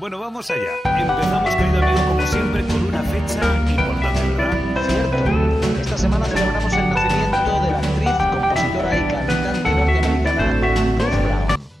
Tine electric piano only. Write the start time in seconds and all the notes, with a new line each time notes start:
0.86 B4
1.09 G4
1.46 F#4
1.82 F#4
2.20 D4
2.32 A#3
3.42 A#3
3.78 B4
4.04 G4
4.38 E4
4.76 E4
5.13 C4
5.27 A3
6.31 E4
6.35 D4
6.72 G4
6.96 B4
7.33 B4
8.06 G4
8.20 G4
8.43 G4
8.52 F#4
8.56 E4
8.92 D4
9.28 B3
9.65 A4
9.88 F#4
10.25 E4
10.38 D4
10.62 F#4
11.00 D4